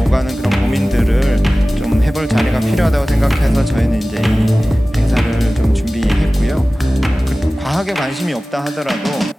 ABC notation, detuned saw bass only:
X:1
M:4/4
L:1/16
Q:"Swing 16ths" 1/4=129
K:Cmix
V:1 name="Detuned saw bass" clef=bass
G,,, z2 G,,3 G,, G,,, G,,,6 D,,, z | A,,, z2 A,,3 A,, A,,, z2 A,,,4- A,,, C,, | A,,, z2 A,,3 A,, A,,, z2 A,,,4- A,,, C,, | C,, z2 G,,,3 G,,, C,, z2 C,,4- C,, _E,, |
z16 |]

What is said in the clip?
오가는 그런 고민들을 좀 해볼 자리가 필요하다고 생각해서 저희는 이제 이 행사를 좀 준비했고요. 어, 그, 과학에 관심이 없다 하더라도